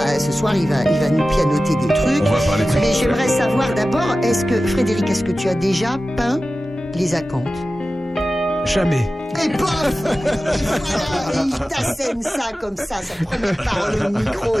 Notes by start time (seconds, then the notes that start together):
Already playing: D3 G3 A#3 A#4 D5
0.15 D3
0.50 G3
0.85 A#3 D#5
1.19 D#2 D#3 D#4 G4 C5
1.54 G3
1.89 D#4 G4 D#5
2.23 D#3 D5
2.57 G3 D#5
2.76 D5
2.94 C4 A#4
3.26 C3 C4 G4 A#4 C5
3.61 G3
3.96 D#4 F4
4.30 G2
4.66 G3
5.02 A#3 D#4
5.37 C3 G4
5.72 G3
6.08 D#4
6.42 D4
6.77 D#4
7.12 D4
7.46 F3 G#4
7.80 C4
8.16 G#4 D#5
8.50 D#4
8.85 G#4
9.19 D#4
9.53 D#3 G4
9.88 G3
10.24 D#4
10.58 D4
10.93 D#4
11.29 D4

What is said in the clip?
hein, ce soir il va il va nous pianoter des trucs. On va parler de Mais j'aimerais savoir d'abord est-ce que Frédéric est-ce que tu as déjà peint les acanthes Jamais. Et pof Et voilà, et il t'assène ça comme ça, sa première parole au micro,